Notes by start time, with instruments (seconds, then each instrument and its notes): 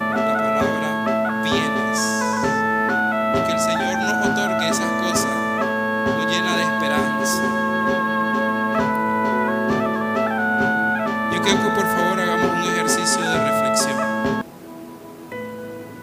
Already playing: bagpipes A2 A3 D5
0.13 bagpipes E5 F#5, snare
0.35 bagpipes F#5
0.39 bagpipes E5
0.61 bagpipes C#5, concert bass drum, snare
1.06 bagpipes E5, snare
1.25 bagpipes F#5
1.29 bagpipes C#5
1.52 bagpipes D5, concert bass drum, snare
1.75 snare
1.98 bagpipes C#5
2.21 bagpipes B4
2.33 bagpipes B4 C#5
2.43 bagpipes A4, concert bass drum, snare
2.88 bagpipes F#5, snare
3.12 bagpipes E5
3.34 concert bass drum, snare
3.76 bagpipes A5, snare
3.80 bagpipes G5
3.91 bagpipes G5 A5
4.03 bagpipes F#5
4.25 concert bass drum, snare
4.47 bagpipes E5, snare
4.59 bagpipes F#5
4.63 bagpipes E5
4.70 bagpipes D5, snare
5.13 bagpipes D5 E5, concert bass drum, snare
5.58 bagpipes C#5 E5, snare
6.06 concert bass drum, snare
6.52 snare
6.97 concert bass drum, snare
7.19 snare
7.42 snare
7.88 concert bass drum, snare
8.33 snare
8.75 bagpipes E5, concert bass drum, snare
8.79 bagpipes B4
9.24 snare
9.48 bagpipes C#5
9.70 bagpipes D5, concert bass drum, snare
9.80 bagpipes E5
9.86 bagpipes D5
9.92 bagpipes C#5, snare
10.01 bagpipes D5
10.15 bagpipes E5, snare
10.27 bagpipes G5 A5
10.38 bagpipes F#5, snare
10.60 concert bass drum, snare
10.95 bagpipes E5 G#5
11.06 bagpipes D5, snare
11.44 bagpipes B4
11.51 bagpipes A4, concert bass drum, snare
11.97 snare
12.42 concert bass drum, snare
12.65 snare
12.88 snare
13.11 snare
13.22 bagpipes F#5 G#5
13.34 bagpipes E5, concert bass drum, snare
13.79 bagpipes C#5, snare
13.99 bagpipes C#5 E5
14.25 concert bass drum, snare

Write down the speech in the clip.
la palabra bienes. Y que el Señor nos otorgue esas cosas, nos llena de esperanza. Yo quiero que por favor hagamos un ejercicio de reflexión.